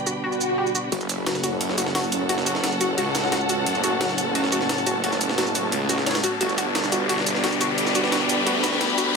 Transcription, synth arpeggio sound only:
0.07 0.19 F#4 medium
0.24 0.32 F#4 medium
0.58 0.66 G4 medium
0.75 0.84 F#4 medium
0.92 1.01 F#4 medium
1.26 1.39 F#4 medium
1.44 1.52 F#4 medium
1.78 1.91 F#4 medium
1.95 2.03 F#4 medium
2.29 2.42 F#4 medium
2.46 2.55 F#4 medium
2.81 2.93 F#4 medium
2.98 3.06 F#4 medium
3.32 3.45 F#4 medium
3.49 3.58 F#4 medium
3.84 3.96 F#4 medium
4.01 4.09 F#4 medium
4.35 4.48 F#4 medium
4.52 4.61 F#4 medium
4.86 4.99 F#4 medium
5.04 5.12 F#4 medium
5.38 5.51 F#4 medium
5.55 5.64 F#4 medium
5.89 5.98 F#4 medium
6.06 6.19 C#5 medium
6.24 6.32 F#4 medium
6.41 6.53 F#4 medium
6.58 6.66 F#4 medium
6.92 7.05 F#4 medium
7.09 7.18 F#4 medium
7.44 7.56 F#4 medium
7.61 7.69 F#4 medium
7.95 8.08 F#4 medium
8.12 8.21 F#4 medium
8.46 8.59 F#4 medium
8.64 8.72 F#4 medium
8.98 9.11 F#4 medium

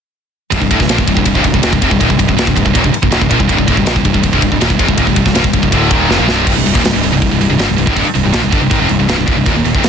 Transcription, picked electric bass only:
0.52 0.61 C1 medium
0.62 0.70 C1 medium
0.70 0.79 D1 medium
0.80 0.88 C1 medium
0.90 0.98 A#1 medium
0.98 1.07 C1 medium
1.08 1.16 C1 medium
1.17 1.25 C1 medium
1.26 1.35 C1 medium
1.35 1.44 C1 medium
1.45 1.53 C1 medium
1.54 1.62 C1 medium
1.63 1.72 D#1 medium
1.73 1.81 C1 medium
1.82 1.90 F1 medium
1.91 2.00 C1 medium
2.01 2.09 D#1 medium
2.10 2.18 C1 medium
2.19 2.28 C1 medium
2.29 2.36 C1 medium
2.37 2.46 C1 medium
2.47 2.56 C1 medium
2.57 2.65 C1 medium
2.66 2.74 C1 medium
2.75 2.83 D#1 medium
2.84 2.93 C1 medium
2.94 muted picked electric bass stroke soft
3.03 3.11 C1 medium
3.12 3.21 D1 medium
3.21 3.30 C1 medium
3.31 3.39 A#1 medium
3.40 3.49 C1 medium
3.49 3.58 C1 medium
3.59 3.67 C1 medium
3.68 3.76 D1 medium
3.77 3.86 C1 medium
3.86 3.95 A#1 medium
3.96 4.04 C1 medium
4.05 4.13 C1 medium
4.14 4.23 C1 medium
4.24 4.32 C1 medium
4.33 4.41 C1 loud
4.42 4.51 C1 medium
4.52 4.60 C1 medium
4.61 4.69 D#1 loud
4.70 4.79 C1 medium
4.79 4.88 F1 loud
4.89 4.97 C1 medium
4.98 5.06 D#1 medium
5.07 5.16 C1 medium
5.16 5.25 C1 medium
5.25 5.34 C1 medium
5.34 5.43 C1 loud
5.44 5.53 C1 medium
5.53 5.62 C1 medium
5.63 5.72 C1 medium
5.72 5.90 D1 medium
5.91 6.08 D#1 medium
6.09 6.18 F1 medium
6.19 6.27 A#1 medium
6.28 6.45 C1 medium
6.47 6.55 C1 medium
6.56 6.65 C1 medium
6.65 6.74 C1 medium
6.75 6.83 D#1 medium
6.84 6.93 C1 medium
6.94 7.02 C1 medium
7.03 7.12 C1 medium
7.13 7.21 C1 medium
7.22 7.30 C1 medium
7.31 7.39 C1 medium
7.40 7.49 C1 medium
7.50 7.58 C1 medium
7.59 7.68 G1 medium
7.69 7.77 C1 medium
7.78 7.86 C1 medium
7.87 7.96 D1 medium
7.97 8.05 C1 medium
8.06 muted picked electric bass stroke soft
8.16 8.24 C1 medium
8.25 8.33 C1 medium
8.34 8.43 A#1 medium
8.44 8.52 C1 medium
8.52 8.61 G1 medium
8.62 8.70 C1 medium
8.71 8.79 G#1 medium
8.80 8.89 F1 medium
8.89 8.98 C1 medium
8.99 9.08 C1 medium
9.09 9.17 C1 medium
9.18 9.27 C1 medium
9.28 9.35 D#1 medium
9.36 9.45 C1 medium
9.46 9.54 D#1 medium
9.54 9.63 D#1 medium
9.64 9.73 D#1 medium
9.75 9.82 F1 medium
9.82 9.89 D#1 medium

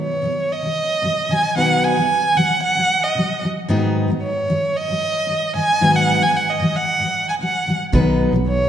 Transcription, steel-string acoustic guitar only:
0.22 0.44 B2 soft
0.22 0.45 D#3 medium
0.22 0.46 F#3 medium
0.62 0.84 B2 soft
0.62 0.85 D#3 soft
0.62 0.86 F#3 soft
1.02 1.24 B2 medium
1.02 1.25 D#3 medium
1.02 1.25 F#3 medium
1.29 1.50 B2 medium
1.29 1.52 D#3 medium
1.29 1.52 F#3 medium
1.55 1.94 B2 medium
1.55 1.96 D#3 medium
1.55 1.96 F#3 medium
1.55 1.96 B3 medium
1.55 1.97 D#4 medium
1.55 1.97 B4 medium
1.95 2.17 B2 soft
1.95 2.18 D#3 soft
1.95 2.19 F#3 soft
2.35 2.57 B2 medium
2.35 2.58 D#3 medium
2.35 2.58 F#3 medium
2.75 2.97 B2 soft
2.75 2.98 D#3 soft
2.75 2.99 F#3 soft
3.15 3.37 B2 medium
3.15 3.38 D#3 medium
3.15 3.38 F#3 medium
3.41 3.63 G#2 medium
3.41 3.64 D#3 soft
3.41 3.65 F#3 medium
3.69 4.07 G#2 medium
3.69 4.09 D#3 medium
3.69 4.09 F#3 medium
3.69 4.09 B3 medium
3.69 4.09 D#4 medium
3.69 4.10 B4 medium
4.08 4.30 G#2 soft
4.08 4.31 D#3 soft
4.08 4.31 F#3 soft
4.48 4.69 G#2 soft
4.48 4.70 D#3 medium
4.48 4.71 F#3 medium
4.88 5.10 G#2 soft
4.88 5.10 D#3 soft
4.88 5.11 F#3 soft
5.27 5.49 G#2 medium
5.27 5.50 D#3 medium
5.27 5.50 F#3 medium
5.54 5.76 G#2 medium
5.54 5.77 D#3 medium
5.54 5.77 F#3 medium
5.80 6.19 G#2 medium
5.80 6.21 D#3 medium
5.80 6.21 F#3 medium
5.80 6.21 B3 medium
5.80 6.22 D#4 medium
5.80 6.22 B4 medium
6.20 6.42 G#2 soft
6.20 6.43 D#3 soft
6.20 6.43 F#3 soft
6.60 6.81 G#2 medium
6.60 6.83 D#3 medium
6.60 6.83 F#3 medium
6.99 7.21 G#2 soft
6.99 7.22 D#3 soft
7.03 7.23 F#3 soft
7.39 7.61 G#2 soft
7.39 7.62 D#3 soft
7.39 7.63 F#3 medium
7.66 7.88 G#2 soft
7.66 7.88 D#3 medium
7.66 7.89 F#3 medium
7.92 8.31 B2 medium
7.92 8.33 D#3 medium
7.92 8.33 F#3 medium
7.92 8.33 B3 medium
7.92 8.33 D#4 medium
7.92 8.34 B4 medium
8.32 8.54 B2 soft
8.32 8.55 D#3 soft
8.32 8.56 F#3 soft

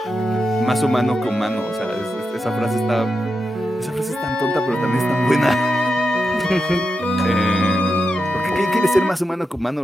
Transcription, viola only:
0.07 0.37 F#3 medium
0.36 0.67 A3 medium
0.65 0.97 C#4 medium
0.95 1.26 F#4 soft
1.24 1.56 C#4 medium
1.54 1.85 A3 medium
1.83 2.14 F#3 soft
2.12 2.40 A3 soft
2.41 2.71 C#4 medium
2.69 2.99 F#4 medium
2.98 3.27 C#4 medium
3.26 3.56 A3 medium
3.54 3.84 F#3 medium
3.83 4.14 A3 medium
4.12 4.43 C#4 medium
4.42 4.71 F#4 medium
4.71 5.02 D#3 medium
5.00 5.30 F#3 medium
5.28 5.59 B3 medium
5.57 5.88 D#4 medium
5.86 6.16 B3 medium
6.15 6.46 F#3 medium
6.44 6.74 D#3 medium
6.72 7.00 F#3 medium
7.01 7.32 B3 medium
7.30 7.60 D#4 medium
7.58 7.89 B3 medium
7.88 8.19 F#3 medium
8.18 8.47 D#3 medium
8.46 8.76 F#3 medium
8.75 9.04 B3 medium
9.03 9.14 D#4 medium

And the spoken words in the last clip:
más humano que humano, o sea, esa frase está, esa frase es tan tonta, pero también es tan buena. Eh, porque ¿quién quiere ser más humano que humano?